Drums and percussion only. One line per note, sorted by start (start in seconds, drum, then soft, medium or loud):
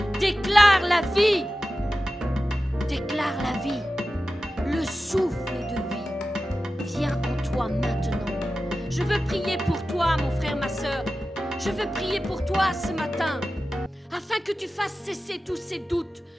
0.00 high conga medium
0.14 high bongo medium
0.14 high conga soft
0.14 high timbale medium
0.14 claves medium
0.29 high bongo soft
0.29 high conga soft
0.44 high bongo medium
0.44 high conga medium
0.44 high timbale medium
0.44 low timbale medium
0.59 high bongo soft
0.59 high conga soft
0.73 high bongo medium
0.73 high conga soft
0.73 high timbale medium
0.73 claves medium
0.88 high bongo soft
0.88 high conga soft
1.02 high bongo soft
1.02 low bongo medium
1.02 high conga medium
1.02 high timbale medium
1.02 low timbale medium
1.18 high conga medium
1.18 high timbale medium
1.18 claves medium
1.33 high bongo medium
1.48 high bongo soft
1.48 high conga soft
1.62 high bongo medium
1.62 high conga medium
1.62 high timbale medium
1.62 low timbale medium
1.62 claves medium
1.77 high bongo soft
1.77 high conga soft
1.92 high bongo medium
1.92 high conga soft
1.92 high timbale medium
2.07 high bongo soft
2.07 high conga soft
2.07 high timbale medium
2.07 claves medium
2.21 high bongo soft
2.21 low bongo medium
2.21 high conga soft
2.21 low timbale medium
2.36 high conga medium
2.36 high timbale medium
2.51 high bongo medium
2.51 high timbale medium
2.51 claves medium
2.66 high bongo soft
2.66 high conga soft
2.81 high bongo medium
2.81 high conga medium
2.81 high timbale medium
2.81 low timbale medium
2.96 high bongo soft
2.96 high conga soft
3.10 high bongo medium
3.10 high conga soft
3.10 high timbale medium
3.10 claves medium
3.25 high bongo soft
3.25 high conga soft
3.39 high bongo soft
3.39 low bongo medium
3.39 high conga medium
3.39 high timbale medium
3.39 low timbale medium
3.54 high conga medium
3.54 high timbale medium
3.54 claves medium
3.70 high bongo medium
3.70 high conga soft
3.84 high bongo soft
3.84 high conga soft
3.98 high bongo medium
3.98 high conga medium
3.98 high timbale medium
3.98 low timbale medium
3.98 claves medium
4.13 high bongo soft
4.13 high conga soft
4.28 high bongo medium
4.28 high conga soft
4.28 high timbale medium
4.43 high bongo soft
4.43 high conga soft
4.43 high timbale medium
4.43 claves medium
4.57 high bongo soft
4.57 low bongo medium
4.57 high conga soft
4.57 low timbale medium
4.73 high conga medium
4.73 high timbale medium
4.87 high bongo medium
4.87 high conga soft
4.87 high timbale medium
4.87 claves medium
5.03 high bongo soft
5.03 high conga soft
5.17 high bongo medium
5.17 high conga medium
5.17 high timbale medium
5.17 low timbale medium
5.33 high bongo soft
5.33 high conga soft
5.47 high bongo medium
5.47 high conga soft
5.47 high timbale medium
5.47 claves medium
5.62 high bongo soft
5.62 high conga soft
5.77 high bongo soft
5.77 low bongo medium
5.77 high conga medium
5.77 high timbale medium
5.77 low timbale medium
5.91 high conga medium
5.91 high timbale medium
5.91 claves medium
6.06 high bongo medium
6.06 high conga soft
6.21 high bongo medium
6.21 high conga soft
6.35 low bongo medium
6.35 high conga medium
6.35 high timbale medium
6.35 low timbale medium
6.35 claves medium
6.51 high bongo medium
6.51 high conga soft
6.65 high conga soft
6.65 high timbale medium
6.79 low bongo medium
6.79 high conga medium
6.79 high timbale medium
6.79 claves medium
7.08 low bongo medium
7.08 low conga medium
7.08 low timbale medium
7.23 high bongo medium
7.23 high conga soft
7.23 high timbale medium
7.23 claves medium
7.38 high bongo soft
7.38 high conga soft
7.38 high timbale medium
7.53 high bongo medium
7.53 high conga medium
7.53 low timbale medium
7.68 high bongo soft
7.68 high conga soft
7.83 high bongo medium
7.83 high conga soft
7.83 low conga medium
7.83 high timbale medium
7.83 claves medium
7.98 high conga soft
7.98 low conga medium
8.12 high bongo soft
8.12 low bongo medium
8.12 high conga medium
8.12 high timbale medium
8.12 low timbale medium
8.27 high bongo soft
8.27 high conga medium
8.27 high timbale medium
8.27 claves medium
8.42 high bongo medium
8.42 high conga soft
8.56 high bongo soft
8.56 high conga soft
8.56 high timbale medium
8.71 high bongo medium
8.71 high conga medium
8.71 high timbale medium
8.71 low timbale medium
8.71 claves medium
8.86 high bongo soft
8.86 high conga soft
9.01 high bongo medium
9.01 high conga soft
9.01 high timbale medium
9.15 high conga soft
9.15 high timbale medium
9.15 claves medium
9.30 high bongo soft
9.30 low bongo medium
9.30 high conga medium
9.30 low timbale medium
9.44 high bongo soft
9.44 high conga medium
9.44 high timbale medium
9.60 high bongo medium
9.60 high conga soft
9.60 high timbale medium
9.60 claves medium
9.75 high bongo soft
9.75 high conga soft
9.75 high timbale medium
9.89 high bongo medium
9.89 high conga medium
9.89 low timbale medium
10.04 high bongo soft
10.04 high conga soft
10.18 high bongo medium
10.18 high conga soft
10.18 low conga medium
10.18 high timbale loud
10.18 claves medium
10.33 high conga soft
10.47 high bongo soft
10.47 low bongo medium
10.47 high conga medium
10.47 high timbale medium
10.47 low timbale medium
10.62 high bongo soft
10.62 high conga medium
10.62 high timbale medium
10.62 claves medium
10.77 high bongo medium
10.77 high conga soft
10.92 high bongo soft
10.92 high conga soft
10.92 high timbale medium
11.06 high bongo medium
11.06 high conga medium
11.06 high timbale medium
11.06 low timbale medium
11.06 claves medium
11.21 high bongo soft
11.21 high conga soft
11.36 high bongo medium
11.36 high conga soft
11.36 high timbale medium
11.51 high conga soft
11.51 high timbale medium
11.51 claves medium
11.65 high bongo soft
11.65 low bongo medium
11.65 high conga medium
11.65 low timbale medium
11.81 high bongo soft
11.81 high timbale medium
11.95 high bongo medium
11.95 high conga soft
11.95 high timbale medium
11.95 claves medium
12.09 high bongo soft
12.09 high conga soft
12.09 high timbale medium
12.24 high bongo medium
12.24 high conga medium
12.24 low timbale medium
12.39 high bongo soft
12.39 high conga soft
12.54 high bongo medium
12.54 high conga soft
12.54 low conga medium
12.54 high timbale medium
12.54 claves medium
12.69 high conga soft
12.69 low conga medium
12.84 high bongo soft
12.84 low bongo medium
12.84 high conga medium
12.84 high timbale medium
12.84 low timbale medium
12.98 high bongo soft
12.98 high conga medium
12.98 high timbale medium
12.98 claves medium
13.13 high bongo medium
13.13 high conga soft
13.27 high bongo soft
13.27 high conga soft
13.27 high timbale medium
13.42 high bongo medium
13.42 high conga medium
13.42 high timbale medium
13.42 low timbale medium
13.42 claves medium
13.57 high bongo soft
13.57 high conga soft
13.72 high bongo medium
13.72 high conga soft
13.72 high timbale medium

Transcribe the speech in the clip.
déclare la vie. Déclare la vie. Le souffle de vie vient en toi maintenant. Je veux prier pour toi, mon frère, ma soeur. Je veux prier pour toi ce matin, afin que tu fasses cesser tous ces doutes,